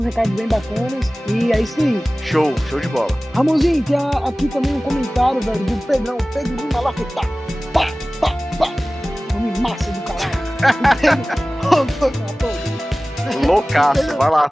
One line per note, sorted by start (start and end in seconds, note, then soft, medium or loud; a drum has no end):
0.00 0.21 C2 medium
0.00 4.09 E3 medium
0.00 4.09 G3 medium
0.00 4.08 C4 medium
0.00 4.09 G4 medium
0.00 4.08 C5 medium
0.11 closed hi-hat medium
0.25 0.36 C3 medium
0.25 closed hi-hat medium
0.25 high tom medium
0.37 closed hi-hat medium
0.50 0.73 C2 loud
0.50 kick loud
0.50 snare loud
0.50 closed hi-hat medium
0.63 closed hi-hat medium
0.76 0.88 C3 medium
0.76 closed hi-hat medium
0.76 high tom medium
0.89 closed hi-hat medium
1.02 1.14 C2 medium
1.02 kick loud
1.02 closed hi-hat medium
1.14 closed hi-hat medium
1.28 1.39 C3 medium
1.28 closed hi-hat medium
1.40 closed hi-hat medium
1.40 high tom medium
1.54 1.65 C2 loud
1.54 kick loud
1.54 snare loud
1.54 closed hi-hat medium
1.67 closed hi-hat medium
1.79 1.91 C3 medium
1.79 closed hi-hat medium
2.06 2.28 C2 loud
2.06 kick loud
2.06 closed hi-hat loud
2.18 closed hi-hat medium
2.31 2.43 C3 medium
2.31 closed hi-hat medium
2.31 high tom medium
2.44 closed hi-hat medium
2.57 2.80 C2 loud
2.57 kick loud
2.57 snare loud
2.57 closed hi-hat loud
2.70 closed hi-hat medium
2.83 2.95 C3 medium
2.83 closed hi-hat medium
2.83 high tom medium
2.96 closed hi-hat medium
3.09 3.32 C2 medium
3.09 kick loud
3.09 closed hi-hat medium
3.21 closed hi-hat medium
3.34 3.58 C3 loud
3.34 closed hi-hat medium
3.34 high tom medium
3.48 closed hi-hat medium
3.61 3.84 C2 loud
3.61 kick loud
3.61 snare loud
3.61 closed hi-hat loud
3.74 closed hi-hat medium
3.86 4.09 C3 medium
3.86 closed hi-hat medium
3.99 closed hi-hat medium
4.12 4.35 E2 loud
4.12 6.17 E3 medium
4.12 6.17 G3 medium
4.12 6.17 B3 medium
4.12 4.47 G4 loud
4.12 6.17 G4 medium
4.12 6.17 B4 medium
4.12 kick loud
4.12 closed hi-hat medium
4.26 closed hi-hat medium
4.38 4.50 E1 loud
4.38 closed hi-hat loud
4.38 high tom medium
4.51 4.86 G4 medium
4.51 closed hi-hat medium
4.64 4.87 E2 medium
4.64 kick loud
4.64 snare loud
4.64 closed hi-hat medium
4.90 5.01 E1 medium
4.90 5.13 A4 medium
4.90 closed hi-hat medium
4.90 high tom medium
5.03 closed hi-hat medium
5.16 5.27 E2 medium
5.16 5.62 G4 medium
5.16 kick loud
5.16 closed hi-hat medium
5.42 5.53 E1 medium
5.42 closed hi-hat medium
5.54 closed hi-hat medium
5.54 high tom medium
5.68 5.79 E2 loud
5.68 6.13 G4 medium
5.68 kick loud
5.68 snare loud
5.68 closed hi-hat medium
5.81 closed hi-hat medium
5.93 6.05 E1 medium
5.93 closed hi-hat medium
6.06 closed hi-hat medium
6.19 6.42 D2 loud
6.19 10.29 D3 medium
6.19 8.24 F#3 medium
6.19 12.36 A3 medium
6.19 8.24 F#4 medium
6.19 6.54 A4 loud
6.19 12.36 A4 medium
6.19 kick loud
6.19 closed hi-hat medium
6.32 closed hi-hat medium
6.45 6.57 D1 medium
6.45 closed hi-hat medium
6.45 high tom medium
6.58 6.92 A4 loud
6.58 closed hi-hat medium
6.71 6.94 D2 medium
6.71 kick loud
6.71 snare loud
6.71 closed hi-hat medium
6.96 7.08 D1 medium
6.96 7.20 B4 medium
6.96 closed hi-hat medium
6.96 high tom medium
7.10 closed hi-hat medium
7.22 7.45 D2 medium
7.22 7.68 A4 medium
7.22 kick loud
7.22 closed hi-hat medium
7.48 7.71 D1 medium
7.48 closed hi-hat medium
7.48 high tom medium
7.62 closed hi-hat medium
7.74 7.97 D2 medium
7.74 8.20 A4 medium
7.74 kick loud
7.74 snare loud
7.74 closed hi-hat medium
7.88 closed hi-hat medium
8.00 8.23 D1 medium
8.00 closed hi-hat medium
8.13 closed hi-hat medium
8.26 8.49 D2 loud
8.26 10.31 F3 medium
8.26 10.31 F4 medium
8.26 8.61 F4 loud
8.26 kick loud
8.26 closed hi-hat medium
8.39 closed hi-hat medium
8.52 8.64 D1 medium
8.52 closed hi-hat medium
8.52 high tom medium
8.64 8.99 F4 medium
8.64 closed hi-hat medium
8.78 9.01 D2 loud
8.78 kick loud
8.78 snare loud
8.78 closed hi-hat medium
9.04 9.15 D1 medium
9.04 9.27 G4 medium
9.04 closed hi-hat medium
9.04 high tom medium
9.17 closed hi-hat medium
9.30 9.41 D2 medium
9.30 9.76 F4 medium
9.30 kick loud
9.30 closed hi-hat medium
9.55 9.67 D1 medium
9.55 closed hi-hat medium
9.68 closed hi-hat medium
9.68 high tom medium
9.81 9.92 D2 loud
9.81 10.27 F4 medium
9.81 kick loud
9.81 snare loud
9.81 closed hi-hat medium
9.94 closed hi-hat medium
10.06 10.19 D1 medium
10.06 closed hi-hat medium
10.20 closed hi-hat medium
10.33 10.56 A1 loud
10.33 12.38 E3 medium
10.33 12.38 B3 medium
10.33 12.38 C4 medium
10.33 10.68 E4 loud
10.33 kick loud
10.33 closed hi-hat medium
10.45 closed hi-hat medium
10.59 10.71 A2 medium
10.59 closed hi-hat medium
10.59 high tom medium
10.72 11.06 E4 medium
10.72 closed hi-hat medium
10.84 11.08 A1 medium
10.84 kick loud
10.84 snare loud
10.84 closed hi-hat medium
10.97 closed hi-hat medium
11.11 11.22 A2 medium
11.11 11.34 F4 medium
11.11 closed hi-hat loud
11.11 high tom medium
11.24 closed hi-hat medium
11.37 11.60 A1 medium
11.37 11.83 E4 medium
11.37 kick loud
11.37 closed hi-hat medium
11.63 11.85 A2 medium
11.63 closed hi-hat medium
11.63 high tom medium
11.75 snare soft
11.75 closed hi-hat medium
11.88 12.11 A1 medium
11.88 12.34 D4 medium
11.88 kick loud
11.88 snare loud
11.88 closed hi-hat medium
12.01 closed hi-hat medium
12.14 12.37 A2 medium
12.14 closed hi-hat medium
12.28 closed hi-hat medium
12.40 12.63 A1 loud
12.40 14.30 E3 medium
12.40 14.30 G3 medium
12.40 14.30 B3 medium
12.40 14.30 G4 medium
12.40 14.30 B4 medium
12.40 12.75 E5 loud
12.40 kick loud
12.40 closed hi-hat medium
12.40 crash loud
12.54 closed hi-hat medium
12.66 12.77 A2 medium
12.66 closed hi-hat loud
12.79 13.13 E5 medium
12.79 closed hi-hat medium
12.92 13.14 A1 loud
12.92 kick loud
12.92 snare loud
12.92 closed hi-hat medium
13.04 closed hi-hat medium
13.17 13.29 A2 medium
13.17 13.41 F5 medium
13.17 closed hi-hat loud
13.31 closed hi-hat medium
13.43 13.55 A1 medium
13.43 13.90 E5 medium
13.43 kick loud
13.43 closed hi-hat medium
13.56 closed hi-hat medium
13.69 13.81 A2 medium
13.69 closed hi-hat medium
13.83 closed hi-hat medium
13.95 14.07 A1 loud
13.95 14.30 E5 medium
13.95 kick loud
13.95 snare loud
13.95 closed hi-hat medium
14.09 closed hi-hat medium
14.21 14.30 A2 medium
14.21 closed hi-hat loud